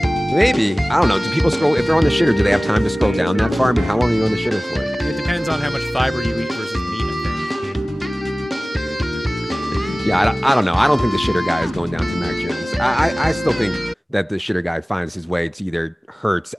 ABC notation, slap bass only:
X:1
M:4/4
L:1/16
Q:1/4=120
K:Bb
V:1 name="Slap bass" clef=bass
G,,,3 A,,,2 z G,,,2 G,,2 z G,,, G,, z B,,, G,,, | C,,3 D,,2 z C,,2 C,2 z C,, B,,,2 _A,,,2 | B,,,2 B,,,2 z2 C,,2 D,,2 A,,,2 B,,,2 B,,,2 | E,,2 E,,2 z2 F,,2 E,,2 E,,2 z G,, C,, G,,, |
C,,2 C,,2 z2 D,,2 E,,2 B,,,2 D,,2 C,,2 | C,,2 C,,2 z2 A,,,2 A,,,2 C,,2 z A,,, G,,, F,,, | B,,,2 B,,,2 z2 C,,2 D,,2 A,,,2 B,,,2 B,,,2 |]